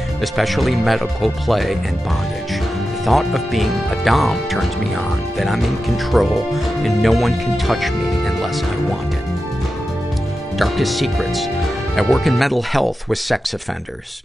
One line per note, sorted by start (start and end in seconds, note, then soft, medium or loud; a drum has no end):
0.00 2.06 D4 medium
0.00 2.06 C5 medium
0.00 2.06 F5 medium
0.09 0.19 D2 medium
0.09 kick loud
0.09 closed hi-hat medium
0.09 muted conga soft
0.09 low conga medium
0.23 closed hi-hat soft
0.33 closed hi-hat medium
0.33 muted conga soft
0.33 high conga medium
0.48 0.59 G2 medium
0.48 closed hi-hat soft
0.48 high conga medium
0.59 0.78 F2 medium
0.59 kick loud
0.59 snare loud
0.59 clap medium
0.59 muted conga soft
0.74 closed hi-hat soft
0.84 open hi-hat medium
0.84 muted conga soft
0.84 low conga medium
0.98 closed hi-hat soft
1.09 kick loud
1.09 closed hi-hat medium
1.23 1.32 D2 medium
1.23 closed hi-hat soft
1.34 1.45 D2 medium
1.34 closed hi-hat medium
1.34 muted conga soft
1.34 high conga medium
1.48 1.57 A2 medium
1.48 closed hi-hat soft
1.59 kick medium
1.59 snare loud
1.59 clap medium
1.59 muted conga soft
1.74 1.82 F2 medium
1.74 closed hi-hat soft
1.74 high conga medium
1.74 low conga medium
1.85 1.95 D2 loud
1.85 2.62 D4 medium
1.85 closed hi-hat medium
1.85 muted conga soft
1.99 2.07 F1 medium
1.99 closed hi-hat soft
2.09 2.28 G1 loud
2.09 12.40 D3 medium
2.09 6.07 G3 medium
2.09 12.40 A3 medium
2.09 6.07 A#3 medium
2.09 8.07 F4 medium
2.09 6.07 G4 medium
2.09 6.07 G5 loud
2.09 kick loud
2.09 crash loud
2.09 muted conga soft
2.09 low conga medium
2.23 closed hi-hat soft
2.35 closed hi-hat medium
2.35 muted conga soft
2.49 2.57 G2 loud
2.49 closed hi-hat soft
2.49 high conga medium
2.60 3.11 F4 loud
2.60 muted fingered electric bass stroke soft
2.60 kick loud
2.60 snare loud
2.60 clap loud
2.60 clap medium
2.74 2.82 G2 loud
2.74 closed hi-hat soft
2.86 open hi-hat medium
2.86 muted conga soft
2.86 low conga medium
2.99 3.08 G1 medium
2.99 closed hi-hat medium
3.10 3.64 F4 medium
3.10 kick loud
3.10 closed hi-hat medium
3.25 3.33 A#1 medium
3.25 closed hi-hat medium
3.35 closed hi-hat medium
3.35 muted conga soft
3.35 high conga medium
3.50 3.58 F1 medium
3.50 closed hi-hat soft
3.60 3.90 G4 loud
3.60 kick loud
3.60 snare loud
3.60 clap loud
3.60 muted conga soft
3.74 closed hi-hat medium
3.74 high conga medium
3.74 low conga medium
3.86 4.04 F1 medium
3.86 4.87 A4 loud
3.86 kick medium
3.86 open hi-hat medium
4.00 closed hi-hat soft
4.11 4.29 G1 loud
4.11 kick loud
4.11 closed hi-hat medium
4.11 muted conga soft
4.11 low conga medium
4.25 snare soft
4.25 closed hi-hat medium
4.35 closed hi-hat medium
4.35 muted conga soft
4.50 4.59 G2 medium
4.50 closed hi-hat soft
4.50 high conga medium
4.61 muted fingered electric bass stroke soft
4.61 kick loud
4.61 snare loud
4.61 clap medium
4.61 clap loud
4.61 muted conga soft
4.75 4.84 G2 medium
4.75 closed hi-hat soft
4.86 open hi-hat medium
4.86 muted conga soft
4.86 low conga medium
5.00 5.19 G1 medium
5.00 closed hi-hat medium
5.11 kick loud
5.11 closed hi-hat medium
5.11 muted conga soft
5.25 closed hi-hat soft
5.36 5.55 A#1 loud
5.36 closed hi-hat medium
5.36 muted conga soft
5.36 high conga medium
5.50 closed hi-hat medium
5.61 kick loud
5.61 snare loud
5.61 clap loud
5.61 clap medium
5.61 muted conga soft
5.75 closed hi-hat medium
5.75 high conga medium
5.75 low conga medium
5.86 6.05 C2 medium
5.86 6.63 D4 medium
5.86 kick medium
5.86 open hi-hat medium
5.86 muted conga soft
6.00 closed hi-hat soft
6.11 6.30 D2 loud
6.11 10.08 F3 medium
6.11 10.08 C4 medium
6.11 9.33 F4 medium
6.11 9.33 F5 loud
6.11 kick loud
6.11 closed hi-hat medium
6.11 muted conga soft
6.11 low conga medium
6.25 snare soft
6.25 closed hi-hat soft
6.36 closed hi-hat medium
6.36 muted conga soft
6.51 6.59 D3 loud
6.51 closed hi-hat soft
6.51 high conga medium
6.62 7.11 F4 loud
6.62 muted fingered electric bass stroke soft
6.62 kick loud
6.62 snare loud
6.62 clap medium
6.62 muted conga soft
6.64 clap medium
6.76 6.84 D3 loud
6.76 closed hi-hat medium
6.87 open hi-hat medium
6.87 low conga medium
7.01 7.09 D2 medium
7.01 closed hi-hat medium
7.11 7.64 F4 loud
7.11 kick loud
7.11 closed hi-hat medium
7.11 muted conga soft
7.26 7.34 F2 loud
7.26 closed hi-hat soft
7.36 closed hi-hat medium
7.36 muted conga soft
7.36 high conga medium
7.51 7.59 C2 medium
7.51 closed hi-hat medium
7.61 7.89 G4 loud
7.61 kick loud
7.61 snare loud
7.61 clap loud
7.61 muted conga soft
7.64 clap medium
7.76 closed hi-hat soft
7.76 high conga medium
7.76 low conga medium
7.87 8.05 C2 medium
7.87 8.87 A4 loud
7.87 kick medium
7.87 open hi-hat medium
7.87 muted conga soft
8.01 closed hi-hat soft
8.11 8.30 D2 loud
8.11 10.10 G4 loud
8.11 kick loud
8.11 closed hi-hat medium
8.11 low conga medium
8.26 closed hi-hat soft
8.36 closed hi-hat medium
8.36 muted conga soft
8.36 high conga medium
8.51 8.59 D3 loud
8.51 closed hi-hat medium
8.51 high conga medium
8.62 muted fingered electric bass stroke soft
8.62 kick loud
8.62 snare loud
8.62 clap loud
8.62 clap medium
8.62 muted conga soft
8.76 8.84 D3 loud
8.76 closed hi-hat medium
8.87 open hi-hat medium
8.87 low conga medium
9.01 9.09 D2 medium
9.01 closed hi-hat medium
9.12 kick loud
9.12 closed hi-hat medium
9.26 9.34 F2 medium
9.26 closed hi-hat medium
9.36 10.11 A4 medium
9.36 10.11 A5 medium
9.36 closed hi-hat medium
9.36 muted conga soft
9.36 high conga medium
9.51 9.59 C2 medium
9.51 closed hi-hat medium
9.62 kick loud
9.62 snare loud
9.62 clap loud
9.62 muted conga soft
9.64 clap medium
9.76 closed hi-hat medium
9.76 high conga medium
9.76 low conga medium
9.87 10.05 F1 medium
9.87 10.59 D4 medium
9.87 closed hi-hat medium
9.87 muted conga soft
10.01 closed hi-hat soft
10.12 10.30 G1 loud
10.12 12.40 G3 medium
10.12 12.40 A#3 medium
10.12 12.40 F4 medium
10.12 12.40 G4 loud
10.12 12.40 G5 loud
10.12 kick loud
10.12 closed hi-hat medium
10.12 muted conga soft
10.12 low conga medium
10.26 snare soft
10.26 closed hi-hat soft
10.37 closed hi-hat medium
10.37 muted conga soft
10.51 10.59 G2 loud
10.51 closed hi-hat soft
10.51 high conga medium
10.62 muted fingered electric bass stroke medium
10.62 kick loud
10.62 snare loud
10.62 clap loud
10.64 11.10 F4 loud
10.64 clap medium
10.76 10.84 G2 loud
10.76 closed hi-hat medium
10.87 open hi-hat medium
10.87 muted conga soft
10.87 low conga medium
11.01 11.09 G1 loud
11.01 closed hi-hat soft
11.12 11.66 F4 loud
11.12 kick loud
11.12 closed hi-hat medium
11.12 muted conga soft
11.26 11.34 A#1 medium
11.26 closed hi-hat medium
11.37 closed hi-hat medium
11.37 high conga medium
11.52 11.60 F1 medium
11.52 closed hi-hat soft
11.62 11.90 G4 loud
11.62 kick loud
11.62 snare loud
11.62 clap medium
11.76 closed hi-hat medium
11.76 high conga medium
11.76 low conga medium
11.87 12.06 F1 medium
11.87 12.40 A4 loud
11.87 kick medium
11.87 open hi-hat medium
12.01 closed hi-hat soft
12.12 12.31 G1 loud
12.12 kick loud
12.12 closed hi-hat medium
12.12 low conga medium
12.26 closed hi-hat soft
12.37 closed hi-hat medium